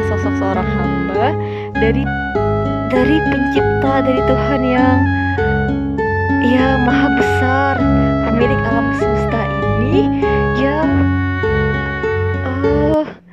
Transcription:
Already playing: double bass F#2, oboe F#4, nylon-string guitar A4
0.23 nylon-string guitar C#4
0.54 double bass C#2, nylon-string guitar A3, oboe G#4
0.84 nylon-string guitar C#4
1.14 double bass G#2, nylon-string guitar G#4
1.75 double bass C#2, nylon-string guitar C#4, oboe G#5
2.06 oboe F#5
2.35 double bass G#1, nylon-string guitar G#4, oboe E5
2.65 nylon-string guitar C#4
2.95 double bass C#2, nylon-string guitar G#4, oboe G#5
3.26 nylon-string guitar C#4
3.56 double bass G#1, nylon-string guitar G#4, oboe F#5
3.85 nylon-string guitar C#4, oboe E5
4.17 double bass C#2, nylon-string guitar G#4
4.76 double bass F#2, nylon-string guitar C#4, oboe A5
5.06 oboe G#5
5.37 double bass C#2, nylon-string guitar A4, oboe F#5
5.68 nylon-string guitar C#4
5.98 double bass F#2, nylon-string guitar A4, oboe A5
6.29 nylon-string guitar C#4
6.58 double bass C#2, nylon-string guitar A4, oboe G#5
6.88 nylon-string guitar C#4, oboe F#5
7.19 double bass F#2, nylon-string guitar G#4
7.78 double bass C#2, nylon-string guitar C#4, oboe E5
8.40 double bass G#1, nylon-string guitar G#4, oboe C#5
8.71 nylon-string guitar C#4
8.99 double bass C#2, nylon-string guitar G#4, oboe E5
9.29 nylon-string guitar C#3, oboe D5
9.62 double bass G#1, nylon-string guitar G#4
9.92 nylon-string guitar C#4
10.21 double bass C#2, nylon-string guitar G#4, oboe C#5
10.82 double bass F#2, nylon-string guitar C#4, oboe F#4
11.43 double bass C#2, nylon-string guitar A4
11.74 nylon-string guitar C#4
12.03 double bass F#2, nylon-string guitar A4
12.34 nylon-string guitar C#4
12.64 double bass C#2, nylon-string guitar A4

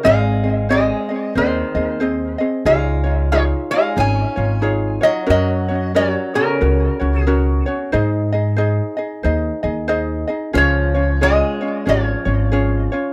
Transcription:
0.03 upright bass G#1, steel-string acoustic guitar G#3, ukulele C4 G#4 C5 D#5, resonator guitar played with a steel bar F5
0.43 ukulele C4 G#4 D#5
0.69 steel-string acoustic guitar G#3, ukulele C4 G#4 C5 D#5, resonator guitar played with a steel bar D#5
1.09 ukulele C4 G#4 D#5
1.35 upright bass D#2, steel-string acoustic guitar D#3, ukulele C4 G#4 C5 D#5, resonator guitar played with a steel bar C5
1.75 upright bass D#2, ukulele C4 G#4 D#5
2.00 ukulele C4 G#4 C5 D#5
2.38 ukulele C4 G#4 D#5
2.65 upright bass C#2, steel-string acoustic guitar G#3, ukulele D#4 F4 G#4 C#5, resonator guitar played with a steel bar F5
3.04 ukulele D#4 F4 C#5
3.32 steel-string acoustic guitar F3, ukulele D#4 F4 G#4 C#5, resonator guitar played with a steel bar C#5
3.71 steel-string acoustic guitar G#3, ukulele D#4 F4 C#5, resonator guitar played with a steel bar F5
3.96 upright bass G#1, steel-string acoustic guitar C#4, ukulele D#4 F4 G#4 C#5
4.00 resonator guitar played with a steel bar G#5
4.36 upright bass G#1, ukulele D#4 F4 C#5
4.62 ukulele D#4 F4 G#4 C#5
5.01 steel-string acoustic guitar F#3, ukulele D#4 F4 C#5, resonator guitar played with a steel bar D#5
5.26 upright bass F#2, steel-string acoustic guitar F#3, ukulele C#4 F#4 A#4 C#5, resonator guitar played with a steel bar D#5
5.68 ukulele C#4 F#4 C#5
5.95 steel-string acoustic guitar F#3, ukulele C#4 F#4 A#4 C#5, resonator guitar played with a steel bar C#5
6.34 steel-string acoustic guitar C#3, ukulele C#4 F#4 C#5, resonator guitar played with a steel bar A#4
6.61 upright bass C#2, ukulele C#4 F#4 A#4 C#5
7.00 upright bass C#2, ukulele C#4 F#4 C#5
7.21 steel-string acoustic guitar B2, resonator guitar played with a steel bar G#4
7.27 ukulele C#4 F#4 A#4 C#5
7.66 ukulele C#4 F#4 C#5
7.92 upright bass G#2, ukulele D#4 G#4 C5 D#5
8.32 ukulele D#4 G#4 D#5
8.56 ukulele D#4 G#4 C5 D#5
8.97 ukulele D#4 G#4 D#5
9.23 upright bass D#2, ukulele D#4 G#4 C5 D#5
9.63 upright bass D#2, ukulele D#4 G#4 D#5
9.88 ukulele D#4 G#4 C5 D#5
10.28 ukulele D#4 G#4 D#5
10.53 upright bass C#2, steel-string acoustic guitar F3, ukulele C#4 F4 G#4 C#5
10.58 resonator guitar played with a steel bar C#5
10.94 ukulele C#4 F4 C#5
11.21 steel-string acoustic guitar G#3, ukulele C#4 F4 G#4 C#5, resonator guitar played with a steel bar D#5
11.61 ukulele C#4 F4 C#5
11.85 upright bass G#1, steel-string acoustic guitar F3, ukulele C#4 F4 G#4 C#5, resonator guitar played with a steel bar C#5
12.25 upright bass G#1, ukulele C#4 F4 C#5
12.52 ukulele C#4 F4 G#4 C#5
12.92 ukulele C#4 F4 C#5

